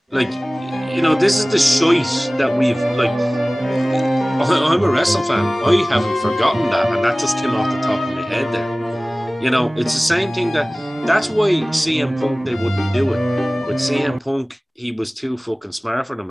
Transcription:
0.12 2.42 C3 soft
0.12 0.31 G3 soft
0.12 0.43 D#5 soft
0.29 0.45 C4 soft
0.41 0.59 D#4 soft
0.41 0.71 G5 soft
0.58 0.75 C4 soft
0.72 0.89 G3 soft
0.72 1.26 C5 soft
0.72 0.80 G#5 soft
0.88 1.04 C4 soft
1.01 1.19 D#4 soft
1.01 1.29 G5 soft
1.18 1.31 C4 soft
1.29 1.47 G#3 soft
1.29 1.87 G#4 soft
1.29 2.44 F5 medium
1.45 1.61 C4 soft
1.59 1.76 D4 soft
1.74 1.90 C4 soft
1.88 2.04 G#3 soft
1.88 2.18 A#4 soft
2.02 2.19 C4 soft
2.16 2.33 D4 soft
2.16 2.48 C5 soft
2.32 2.45 C4 soft
2.46 3.60 B2 soft
2.46 2.61 G#3 soft
2.46 3.61 D5 medium
2.46 2.55 D5 medium
2.60 2.76 B3 soft
2.74 2.90 D4 soft
2.74 3.04 F5 medium
2.89 3.04 B3 soft
3.03 3.20 G#3 soft
3.03 3.13 G5 medium
3.18 3.35 B3 soft
3.33 3.48 D4 soft
3.33 3.65 F5 medium
3.47 3.60 B3 soft
3.61 4.76 C3 medium
3.61 3.78 G3 soft
3.61 4.22 C5 medium
3.61 3.94 D#5 medium
3.76 3.91 C4 soft
3.90 4.06 D#4 soft
3.90 4.50 G5 medium
4.05 4.22 C4 soft
4.21 4.35 G3 soft
4.21 4.78 A#4 medium
4.34 4.49 C4 soft
4.48 4.65 D#4 soft
4.48 4.59 A#5 medium
4.64 4.78 C4 soft
4.77 4.85 G#2 medium
4.77 5.07 F4 medium
4.77 4.87 G#4 medium
4.77 5.38 C6 medium
5.07 5.15 G#2 soft
5.07 5.36 F4 soft
5.07 5.15 C5 medium
5.35 5.44 G#2 medium
5.35 5.65 F4 medium
5.35 5.63 A#4 medium
5.35 5.93 D6 medium
5.64 5.73 G#2 medium
5.64 5.93 F4 soft
5.64 5.72 G#4 medium
5.93 6.02 A2 medium
5.93 6.23 F#4 medium
5.93 6.51 C5 medium
5.93 6.55 C6 medium
6.24 6.32 A2 medium
6.24 6.52 F#4 soft
6.52 6.62 A#2 medium
6.52 6.82 F4 medium
6.52 7.10 D5 medium
6.52 6.83 A#5 medium
6.82 6.91 A#2 medium
6.82 7.11 F4 soft
7.12 8.29 C3 soft
7.12 8.35 D#4 soft
7.12 8.34 D#5 medium
7.12 7.54 G#5 medium
7.58 7.71 G5 medium
7.71 8.00 F5 medium
8.01 8.09 D#5 soft
8.32 9.32 A#2 soft
8.32 8.88 F4 soft
8.32 9.24 A#4 soft
8.32 8.92 D5 soft
8.95 9.29 G#4 soft
9.27 9.56 A#4 soft
9.54 10.04 D#3 soft
9.85 9.93 A#3 soft
9.85 9.93 G4 soft
9.85 9.94 D#5 soft
10.14 10.63 A#2 soft
10.14 10.62 G#5 medium
10.43 10.51 A#3 soft
10.43 10.52 G4 soft
10.60 10.76 G5 soft
10.73 11.22 D3 medium
10.73 11.62 F5 medium
11.03 11.11 A#3 soft
11.03 11.11 F4 soft
11.33 11.82 D#3 soft
11.61 11.69 A#3 soft
11.61 11.69 G4 soft
11.92 12.41 C3 medium
12.20 12.28 D#4 soft
12.20 12.28 G4 soft
12.20 12.29 C5 medium
12.49 12.99 G2 medium
12.49 12.95 F5 medium
12.77 12.86 D#4 soft
12.77 12.85 G4 soft
12.94 13.07 D#5 medium
13.08 13.57 B2 medium
13.08 13.94 D5 medium
13.36 13.44 D4 soft
13.36 13.45 G4 soft
13.66 14.15 C3 medium
13.95 14.03 D#4 medium
13.95 14.03 G4 soft

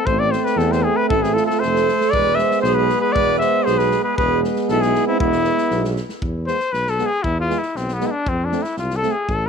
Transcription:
0.06 0.35 A1 medium
0.06 2.14 A3 medium
0.06 1.88 C4 medium
0.06 0.21 C5 loud
0.06 kick medium
0.19 0.33 D5 medium
0.31 0.46 C5 medium
0.31 snare soft
0.45 0.59 B4 medium
0.45 snare soft
0.57 0.86 E2 loud
0.57 0.73 A4 medium
0.57 snare soft
0.72 0.86 C5 medium
0.72 snare soft
0.84 0.98 G#4 medium
0.96 1.08 B4 loud
1.09 1.38 A1 medium
1.09 1.23 E4 medium
1.09 1.24 A4 medium
1.09 kick loud
1.23 1.36 E4 medium
1.23 1.35 G#4 medium
1.23 snare soft
1.34 1.48 F4 medium
1.34 1.46 A4 medium
1.34 snare soft
1.46 1.61 A4 medium
1.46 snare soft
1.51 1.64 F4 medium
1.60 1.90 F1 medium
1.60 2.16 A4 medium
1.60 2.12 C5 medium
1.60 snare soft
1.76 snare soft
1.88 snare soft
2.01 snare soft
2.10 2.41 E1 medium
2.10 4.17 G#3 medium
2.10 4.14 B3 medium
2.10 2.42 B4 medium
2.10 2.36 D5 loud
2.10 kick medium
2.35 2.61 E5 medium
2.35 snare soft
2.40 2.64 C5 medium
2.51 snare soft
2.62 2.92 B1 loud
2.62 2.78 G#4 medium
2.62 2.76 C5 medium
2.62 snare soft
2.75 3.02 G#4 medium
2.75 3.00 B4 medium
2.89 snare soft
3.01 3.16 G#4 medium
3.01 3.14 B4 loud
3.12 3.44 E1 medium
3.12 3.40 B4 medium
3.12 3.38 D5 loud
3.12 kick medium
3.38 3.68 C5 medium
3.38 3.66 E5 medium
3.38 snare soft
3.65 3.95 B1 loud
3.65 3.78 G#4 medium
3.65 3.80 C5 medium
3.65 snare soft
3.78 4.03 G#4 medium
3.78 4.03 B4 medium
3.78 snare soft
3.91 snare soft
4.03 4.16 G#4 medium
4.03 4.16 B4 medium
4.16 4.47 E1 medium
4.16 5.98 G#3 medium
4.16 5.99 B3 medium
4.16 4.42 G#4 medium
4.16 4.41 B4 medium
4.16 kick medium
4.44 snare soft
4.56 snare soft
4.69 4.97 B1 medium
4.69 4.84 E4 medium
4.69 4.83 A4 medium
4.69 snare soft
4.81 5.07 E4 medium
4.81 5.07 G#4 medium
4.81 snare soft
4.95 snare soft
5.07 5.19 C4 medium
5.07 5.19 E4 medium
5.19 5.49 E1 medium
5.19 5.93 B3 medium
5.19 5.92 E4 loud
5.19 kick loud
5.32 snare soft
5.44 snare soft
5.58 snare soft
5.71 6.00 B1 loud
5.71 snare soft
5.85 snare soft
5.96 snare soft
6.09 snare soft
6.22 6.51 E2 medium
6.22 kick medium
6.47 6.57 G#3 soft
6.47 6.58 B3 medium
6.47 6.74 C5 medium
6.47 snare soft
6.60 snare soft
6.72 7.01 B1 medium
6.72 6.91 B4 medium
6.72 snare soft
6.87 7.07 A4 medium
6.87 snare soft
6.98 7.09 G#3 medium
6.98 7.09 B3 medium
6.98 snare soft
7.06 7.24 G#4 loud
7.23 7.53 E2 medium
7.23 7.40 E4 medium
7.23 kick medium
7.40 7.60 F4 medium
7.49 7.59 G#3 medium
7.49 7.59 B3 medium
7.49 snare soft
7.59 7.78 E4 medium
7.63 snare soft
7.75 8.04 B1 medium
7.75 7.95 C4 medium
7.75 snare soft
7.88 snare soft
7.93 8.08 B3 medium
8.00 8.10 G#3 medium
8.00 8.11 B3 medium
8.00 snare soft
8.06 8.12 E4 medium
8.11 8.30 D4 medium
8.26 8.55 F2 medium
8.26 8.46 C4 medium
8.26 kick medium
8.45 8.64 D4 medium
8.52 8.62 A3 medium
8.52 8.62 C4 medium
8.52 snare soft
8.62 8.78 E4 medium
8.62 snare soft
8.77 9.05 C2 medium
8.77 8.98 F4 medium
8.77 snare soft
8.90 snare soft
8.96 9.13 A4 medium
9.03 9.13 A3 medium
9.03 9.13 C4 medium
9.03 snare soft
9.11 9.31 G#4 medium
9.28 9.48 A1 medium
9.28 9.48 A4 medium
9.28 kick medium

